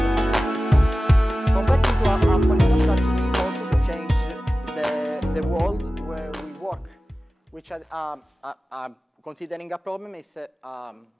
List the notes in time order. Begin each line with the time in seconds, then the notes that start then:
Already playing: F#1 A3 B3 C#4 E4 F#4 F#5 G#5 E6
0.17 A3 E4 F#4 A4, closed hi-hat, cabasa
0.34 A3, clap, closed hi-hat, cabasa
0.55 muted clean electric guitar stroke, closed hi-hat
0.72 C#2, kick, cabasa
0.92 closed hi-hat, cabasa
1.09 muted clean electric guitar stroke, kick, closed hi-hat, cabasa
1.30 muted clean electric guitar stroke, closed hi-hat
1.47 kick, closed hi-hat, cabasa
1.68 E1, closed hi-hat, cabasa
1.85 clap, closed hi-hat, cabasa
2.05 F#1 A3 E4 F#4 G#4, closed hi-hat, high tom
2.21 F#1 A3 C#4 E4 F#4 G#4, kick, closed hi-hat, mid tom, cabasa
2.42 closed hi-hat, mid tom, cabasa
2.58 B1 F#3 B3 C#4 D#4 A#4 F#5 A#5 D#6, kick, closed hi-hat, crash
2.80 clap, closed hi-hat
2.97 closed hi-hat
3.18 closed hi-hat
3.35 B3 D#4 A#4, clap, closed hi-hat
3.55 closed hi-hat
3.72 F#1, muted clean electric guitar stroke, kick
3.93 closed hi-hat
4.10 B3 D#4 A#4, kick, closed hi-hat
4.30 closed hi-hat
4.47 kick, closed hi-hat
4.67 B3 D#4 A#4, closed hi-hat
4.85 clap, closed hi-hat
5.05 closed hi-hat
5.21 F#1 F#3 B3 C#4 D#4 A#4, closed hi-hat
5.43 B1, closed hi-hat
5.58 E1 F#3 B3 D#4 E4 G#4 B4 G#5 E6, kick, closed hi-hat
5.80 closed hi-hat
5.97 closed hi-hat
6.17 closed hi-hat
6.35 clap, closed hi-hat
6.55 closed hi-hat
6.72 B1, kick
6.92 closed hi-hat
7.10 kick, closed hi-hat
7.30 closed hi-hat
7.47 kick, closed hi-hat
7.67 B1, closed hi-hat
7.85 clap, closed hi-hat
8.05 E1, closed hi-hat
8.21 E1 F#3 B3 D#4 E4 G#4, kick, closed hi-hat
8.42 closed hi-hat